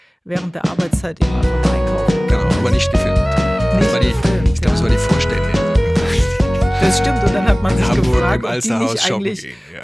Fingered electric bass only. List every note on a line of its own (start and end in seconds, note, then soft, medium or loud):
1.22 1.38 B1 medium
1.43 1.87 B1 medium
1.87 2.12 G#1 medium
2.30 2.38 A#1 medium
2.41 2.53 B1 medium
2.52 2.75 F#2 medium
2.73 2.90 F1 medium
2.95 3.18 F#1 medium
3.17 3.50 C#2 medium
3.60 3.85 A#1 medium
4.03 4.11 C#2 medium
4.14 4.22 B1 medium
4.24 4.41 A#1 medium
4.46 4.63 D#1 medium
4.68 4.84 E1 medium
4.89 5.06 G#1 medium
5.11 5.28 E1 medium
5.33 5.58 F#1 medium
5.76 5.84 G#1 medium
5.86 5.95 E2 medium
5.98 6.14 E1 medium
6.18 6.35 F1 medium
6.40 6.57 F#1 medium
6.62 7.06 F#1 medium
7.06 7.31 A#1 medium
7.48 7.57 G#1 medium
7.59 7.68 F#1 medium
7.70 7.87 A#1 medium
7.92 8.09 A#1 medium
8.14 8.34 B1 medium